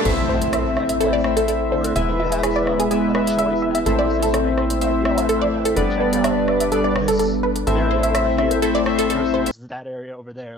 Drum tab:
CC |x---------------|----------------|----------------|----------------|
HH |x--xx--xx--xx--x|x--xx--xx--xx--x|x--xx--xx--xx--x|x--xx--xx--xx--x|
SD |----r-r---r-----|----r-r---r-----|----r-r---r-----|----r-r---r-----|

CC |----------------|
HH |x--xx--xx--xx--x|
SD |----r-r---r-----|